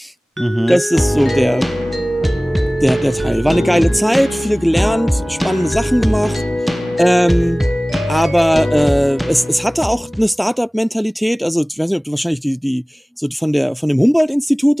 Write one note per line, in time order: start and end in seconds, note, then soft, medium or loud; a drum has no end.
0.37 0.68 F#4 medium
0.68 1.21 G#4 medium
0.95 1.46 G#1 loud
0.95 2.20 F#3 medium
0.95 2.21 B3 medium
0.95 2.21 D#4 medium
0.95 kick loud
0.95 closed hi-hat medium
1.00 2.22 G#4 medium
1.18 snare soft
1.26 1.30 A#4 medium
1.26 closed hi-hat soft
1.26 shaker soft
1.30 1.95 B4 medium
1.48 muted upright bass stroke soft
1.60 2.20 F#1 medium
1.60 snare loud
1.60 closed hi-hat medium
1.92 2.25 A#4 medium
1.92 shaker soft
2.21 2.84 F1 medium
2.21 3.48 F3 medium
2.21 3.46 F#3 medium
2.21 3.47 D#4 medium
2.21 2.56 A4 medium
2.21 kick medium
2.21 closed hi-hat medium
2.26 3.49 A4 medium
2.55 3.21 A4 medium
2.55 kick medium
2.55 shaker soft
2.87 3.17 A1 medium
2.87 snare medium
2.87 closed hi-hat medium
3.18 3.48 G1 medium
3.18 3.52 F#4 medium
3.18 shaker soft
3.47 3.98 A#1 medium
3.47 4.72 G#3 medium
3.47 4.73 C#4 medium
3.47 4.74 F4 medium
3.47 closed hi-hat medium
3.52 3.80 G4 medium
3.52 4.75 A#4 medium
3.71 snare soft
3.81 4.42 G#4 medium
3.81 kick medium
3.81 closed hi-hat soft
3.81 shaker soft
4.01 muted upright bass stroke soft
4.14 4.74 C#2 medium
4.14 snare loud
4.14 closed hi-hat medium
4.44 shaker soft
4.73 5.37 D#2 medium
4.73 5.99 D#3 medium
4.73 6.00 C#4 medium
4.73 6.00 D#4 medium
4.73 kick medium
4.77 6.01 B4 medium
4.77 closed hi-hat medium
5.08 kick medium
5.08 shaker soft
5.40 5.73 E2 medium
5.40 5.73 G4 medium
5.40 snare medium
5.40 closed hi-hat medium
5.70 6.01 G1 medium
5.70 6.37 G#4 medium
5.70 shaker soft
6.00 6.51 G#1 loud
6.00 8.50 F#3 medium
6.00 8.51 B3 medium
6.00 8.52 D#4 medium
6.00 kick loud
6.00 closed hi-hat loud
6.05 8.53 G#4 medium
6.23 snare soft
6.34 7.00 B4 medium
6.34 closed hi-hat medium
6.34 shaker soft
6.54 muted upright bass stroke soft
6.67 7.26 A#1 medium
6.67 snare medium
6.67 closed hi-hat medium
6.97 7.30 A#4 medium
6.97 shaker soft
7.29 7.89 B1 medium
7.29 7.61 G#4 medium
7.29 kick medium
7.29 closed hi-hat medium
7.60 7.87 B4 medium
7.60 kick medium
7.60 shaker medium
7.89 8.52 G#1 medium
7.89 7.94 D5 medium
7.89 8.25 D#5 medium
7.89 closed hi-hat medium
7.94 snare medium
8.23 8.54 C#5 medium
8.23 shaker soft
8.53 9.03 G#1 medium
8.53 11.03 F#3 medium
8.53 11.04 B3 medium
8.53 11.05 D#4 medium
8.53 10.41 B4 medium
8.53 closed hi-hat medium
8.58 8.65 A#4 medium
8.65 11.09 B4 medium
8.76 snare soft
8.87 kick medium
8.87 closed hi-hat soft
8.87 shaker soft
9.06 muted upright bass stroke soft
9.18 9.78 B1 medium
9.18 snare loud
9.18 closed hi-hat medium
9.50 shaker soft
9.82 10.42 D#2 medium
9.82 kick medium
9.82 closed hi-hat medium
10.13 kick medium
10.13 snare soft
10.13 shaker soft
10.44 10.93 F#2 medium
10.44 snare medium
10.44 closed hi-hat medium
10.76 shaker soft
10.94 muted upright bass stroke soft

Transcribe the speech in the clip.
Mhm. Das ist so der, der, der Teil. War eine geile Zeit, viel gelernt, spannende Sachen gemacht. Ähm, aber äh, es, es hatte auch eine Startup-Mentalität. Also ich weiß nicht, ob du wahrscheinlich die die so von der von dem Humboldt-Institut